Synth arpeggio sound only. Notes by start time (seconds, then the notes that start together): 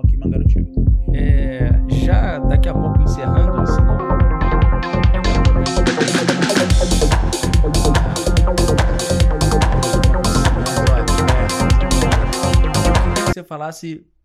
3.37 F3
3.47 F#3
3.58 F4
3.68 D#3
3.79 F3
3.89 F3
3.99 F#4
4.10 F#3
4.20 F3
4.31 D#3
4.41 F4
4.51 D#3
4.62 F3
4.72 F3
4.83 F4
4.93 F#3
5.04 F3
5.14 F#3
5.24 F4
5.35 D#3
5.45 F3
5.56 F3
5.66 F#4
5.76 F#3
5.87 F3
5.97 D#3
6.08 F#3
6.18 F3
6.29 F#3
6.39 F3
6.49 G#3
6.60 F#3
6.70 F3
6.81 F#3
6.91 F4
7.01 D#3
7.12 F3
7.22 F3
7.33 F#4
7.43 F#3
7.54 F3
7.64 D#3
7.74 F4
7.85 D#3
7.95 F3
8.06 F3
8.16 F4
8.26 F#3
8.37 F3
8.47 F#3
8.58 F4
8.68 D#3
8.79 F3
8.89 F3
8.99 F#4
9.10 F#3
9.20 F3
9.31 D#3
9.41 F4
9.51 D#3
9.62 F3
9.72 F3
9.83 F4
9.93 F#3
10.04 F3
10.14 F#3
10.24 F4
10.35 D#3
10.45 F3
10.56 F3
10.66 F#4
10.76 F#3
10.87 F3
10.97 D#3
11.08 F4
11.18 D#3
11.29 F3
11.39 F3
11.49 F4
11.60 F#3
11.70 F3
11.81 F#3
11.91 F4
12.01 D#3
12.12 F3
12.22 F3
12.33 F#4
12.43 F#3
12.54 F3
12.64 D#3
12.74 F#3
12.85 F3
12.95 F#3
13.06 F3
13.16 G#3
13.26 F#3